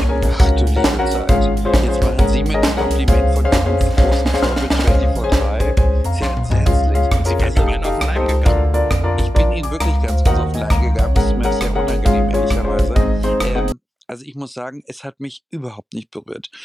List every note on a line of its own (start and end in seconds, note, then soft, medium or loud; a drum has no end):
0.00 0.32 C2 loud
0.00 0.19 A#2 medium
0.09 0.27 C#4 medium
0.09 0.27 G#4 medium
0.09 0.27 A#4 medium
0.09 0.27 G#5 medium
0.23 kick medium
0.23 closed hi-hat medium
0.40 0.78 C#2 medium
0.40 1.08 C#3 medium
0.40 0.61 C#4 medium
0.40 0.61 F#4 medium
0.40 0.61 A#4 medium
0.40 0.61 F#5 medium
0.40 kick loud
0.40 closed hi-hat medium
0.67 closed hi-hat medium
0.76 0.85 C#4 medium
0.76 0.85 F#4 medium
0.76 0.85 A#4 medium
0.76 0.85 F#5 medium
0.84 1.22 A#1 medium
0.84 snare loud
0.84 closed hi-hat medium
0.99 1.17 C#4 medium
0.99 1.17 F#4 medium
0.99 1.17 A#4 medium
0.99 1.17 F#5 medium
1.11 closed hi-hat medium
1.29 1.67 G#1 loud
1.29 1.98 G#2 medium
1.29 1.50 C#4 medium
1.29 1.50 F4 medium
1.29 1.50 G#4 medium
1.29 1.51 F5 loud
1.29 kick loud
1.29 closed hi-hat medium
1.57 closed hi-hat medium
1.65 1.74 C#4 medium
1.65 1.74 F4 medium
1.65 1.74 G#4 medium
1.65 1.74 C5 medium
1.73 2.12 A#1 medium
1.73 kick medium
1.73 snare medium
1.73 closed hi-hat medium
1.88 2.06 C#4 medium
1.88 2.06 F4 medium
1.88 2.06 G#4 medium
1.88 2.06 C5 medium
2.02 kick medium
2.02 snare soft
2.02 closed hi-hat medium
2.18 2.64 G#1 loud
2.18 2.87 G#2 medium
2.18 2.40 C#4 medium
2.18 2.40 G#4 medium
2.18 2.40 A#4 medium
2.18 2.40 F#5 medium
2.18 kick loud
2.18 closed hi-hat medium
2.46 closed hi-hat medium
2.54 2.63 C#4 medium
2.54 2.63 G#4 medium
2.54 2.63 A#4 medium
2.54 2.63 D#5 loud
2.63 2.87 B1 medium
2.63 snare loud
2.63 closed hi-hat medium
2.77 2.96 C#4 medium
2.77 2.96 G#4 medium
2.77 2.96 A#4 medium
2.77 2.96 F#5 medium
2.77 snare soft
2.91 3.05 C2 loud
2.91 closed hi-hat medium
3.08 3.46 C#2 loud
3.08 3.77 C#3 medium
3.08 3.30 C#4 medium
3.08 3.30 G#4 medium
3.08 3.30 C5 medium
3.08 3.30 F5 medium
3.08 kick loud
3.08 closed hi-hat loud
3.36 closed hi-hat medium
3.44 3.53 C#4 medium
3.44 3.53 G#4 medium
3.44 3.53 C5 medium
3.44 3.54 F5 loud
3.52 3.91 F2 medium
3.52 kick medium
3.52 snare loud
3.52 closed hi-hat medium
3.66 3.85 C#4 medium
3.66 3.85 G#4 medium
3.66 3.85 C5 medium
3.66 3.85 F5 medium
3.81 kick medium
3.81 closed hi-hat medium
3.97 4.36 C2 loud
3.97 4.19 C#4 medium
3.97 4.19 G#4 medium
3.97 4.19 C5 medium
3.97 4.19 F5 medium
3.97 kick loud
3.97 snare medium
4.12 snare medium
4.26 4.41 G#5 medium
4.26 snare medium
4.34 4.43 C#4 medium
4.34 4.43 G#4 medium
4.34 4.43 C5 medium
4.34 4.41 F5 medium
4.34 snare medium
4.42 4.66 B1 medium
4.42 4.84 F5 medium
4.42 4.69 C6 medium
4.42 4.69 F6 medium
4.42 snare medium
4.56 snare medium
4.70 4.85 C2 medium
4.70 5.13 D#5 medium
4.70 5.13 G#5 medium
4.70 snare loud
4.79 snare medium
4.87 5.11 C#2 medium
4.87 5.56 C#3 medium
4.87 5.08 C#4 medium
4.87 5.08 G#4 medium
4.87 5.09 C5 medium
4.87 5.09 F5 medium
4.87 kick loud
4.87 closed hi-hat medium
5.15 5.30 A#1 medium
5.15 closed hi-hat medium
5.24 5.40 C#4 medium
5.24 5.40 G#4 medium
5.24 5.40 C5 medium
5.24 5.40 G#5 medium
5.32 5.70 C2 medium
5.32 kick medium
5.32 snare medium
5.32 closed hi-hat medium
5.60 5.69 C#4 medium
5.60 5.69 G#4 medium
5.60 5.69 C5 medium
5.60 5.69 G#5 medium
5.60 kick medium
5.60 closed hi-hat medium
5.77 6.01 C#2 medium
5.77 5.99 C#4 medium
5.77 5.99 G#4 medium
5.77 5.99 C5 medium
5.77 5.99 G#5 medium
5.77 kick loud
5.77 closed hi-hat medium
6.04 6.19 F2 medium
6.04 6.21 F5 medium
6.04 6.21 A#5 medium
6.04 closed hi-hat medium
6.22 6.45 B1 medium
6.22 6.49 F5 medium
6.22 6.48 C6 medium
6.22 snare medium
6.37 mid tom medium
6.49 6.64 C2 medium
6.49 6.93 D#5 soft
6.49 6.93 G#5 medium
6.49 floor tom loud
6.66 7.05 C#2 loud
6.66 7.35 C#3 medium
6.66 6.81 C#4 medium
6.66 6.81 F4 medium
6.66 6.81 G#4 medium
6.66 6.81 F5 medium
6.66 kick loud
6.66 closed hi-hat medium
6.94 7.08 C#4 medium
6.94 7.08 F4 medium
6.94 7.08 G#4 medium
6.94 7.08 F5 medium
6.94 closed hi-hat medium
7.11 7.50 F2 medium
7.11 kick medium
7.11 cross-stick loud
7.11 closed hi-hat medium
7.25 7.44 C#4 medium
7.25 7.44 F4 medium
7.25 7.44 G#4 medium
7.25 7.44 A#4 medium
7.40 kick medium
7.40 cross-stick soft
7.40 closed hi-hat medium
7.56 7.95 F1 loud
7.56 7.71 D#4 medium
7.56 7.71 G4 medium
7.56 7.71 A4 medium
7.56 7.71 F5 medium
7.56 kick loud
7.56 closed hi-hat medium
7.84 7.98 D#4 medium
7.84 7.98 G4 medium
7.84 7.98 A4 medium
7.84 7.98 F5 medium
7.84 closed hi-hat medium
8.01 8.25 C2 medium
8.01 cross-stick loud
8.01 closed hi-hat medium
8.15 8.34 D#4 medium
8.15 8.34 G4 medium
8.15 8.34 A4 medium
8.15 8.34 C5 medium
8.15 cross-stick soft
8.29 8.43 C#2 medium
8.29 closed hi-hat medium
8.45 8.84 D2 loud
8.45 9.15 D3 medium
8.45 8.60 D4 medium
8.45 8.60 F4 medium
8.45 8.60 A#4 medium
8.45 8.60 F5 medium
8.45 kick loud
8.45 closed hi-hat medium
8.73 8.87 D4 medium
8.73 8.87 F4 medium
8.73 8.87 A#4 medium
8.73 8.87 D5 medium
8.73 closed hi-hat medium
8.91 9.29 F2 medium
8.91 kick medium
8.91 cross-stick loud
8.91 closed hi-hat medium
9.03 9.23 D4 medium
9.03 9.23 F4 medium
9.03 9.23 A#4 medium
9.03 9.23 D5 medium
9.19 kick medium
9.19 closed hi-hat medium
9.35 9.74 A#1 medium
9.35 9.50 D4 medium
9.35 9.50 F4 medium
9.35 9.50 A#4 medium
9.35 9.50 D5 medium
9.35 kick loud
9.35 closed hi-hat medium
9.63 9.80 G#5 medium
9.63 9.80 D6 medium
9.63 closed hi-hat medium
9.80 10.04 C#2 medium
9.80 10.07 F5 medium
9.80 10.07 A#5 medium
9.80 cross-stick loud
9.80 closed hi-hat medium
9.95 cross-stick soft
10.08 10.23 D2 medium
10.08 10.52 C5 soft
10.08 10.52 F5 medium
10.08 closed hi-hat medium
10.25 10.64 D#2 loud
10.25 10.95 D#3 medium
10.25 10.41 D#4 medium
10.25 10.41 F#4 medium
10.25 10.41 A#4 medium
10.25 10.41 F#5 medium
10.25 kick loud
10.25 closed hi-hat medium
10.54 10.70 D#5 medium
10.54 10.70 G#5 medium
10.54 closed hi-hat medium
10.70 10.94 C#2 medium
10.70 10.98 F5 medium
10.70 10.98 A#5 medium
10.70 kick medium
10.70 cross-stick loud
10.70 closed hi-hat medium
10.99 11.13 C2 loud
10.99 11.42 C#5 medium
10.99 11.15 F#5 medium
10.99 kick medium
10.99 cross-stick soft
10.99 closed hi-hat medium
11.16 11.54 G#1 loud
11.16 11.85 G#2 medium
11.16 11.30 C#4 medium
11.16 11.30 G#4 medium
11.16 11.30 A#4 medium
11.16 11.30 F#5 medium
11.16 kick loud
11.16 closed hi-hat medium
11.43 11.57 C#4 medium
11.43 11.57 G#4 medium
11.43 11.57 A#4 medium
11.43 11.57 F#5 medium
11.43 closed hi-hat medium
11.61 11.84 F#1 medium
11.61 cross-stick loud
11.61 closed hi-hat medium
11.75 11.94 C#4 medium
11.75 11.94 G#4 medium
11.75 11.94 A#4 medium
11.75 11.94 F#5 medium
11.88 12.03 G1 loud
11.88 closed hi-hat medium
12.05 12.44 G#1 medium
12.05 12.74 G#2 medium
12.05 12.20 C#4 medium
12.05 12.20 F4 medium
12.05 12.20 G#4 medium
12.05 12.20 F5 medium
12.05 kick loud
12.05 closed hi-hat medium
12.33 12.47 C#4 medium
12.33 12.47 F4 medium
12.33 12.47 G#4 medium
12.33 12.47 C#5 medium
12.33 closed hi-hat medium
12.50 12.89 F1 medium
12.50 kick medium
12.50 cross-stick medium
12.50 closed hi-hat medium
12.64 12.83 C#4 medium
12.64 12.83 F4 medium
12.64 12.83 G#4 medium
12.64 12.83 C5 medium
12.79 kick medium
12.79 closed hi-hat medium
12.95 13.34 G#1 medium
12.95 13.64 G#2 medium
12.95 13.10 C4 medium
12.95 13.10 D#4 medium
12.95 13.10 G#4 medium
12.95 13.10 D#5 medium
12.95 kick medium
12.95 closed hi-hat medium
13.23 13.37 C4 medium
13.23 13.37 D#4 medium
13.23 13.37 G#4 medium
13.23 13.37 C5 medium
13.23 closed hi-hat medium
13.40 13.72 F#1 medium
13.40 cross-stick loud
13.40 closed hi-hat medium
13.55 13.72 C4 medium
13.55 13.72 D#4 medium
13.55 13.72 G#4 medium
13.55 13.72 F#5 medium
13.68 closed hi-hat medium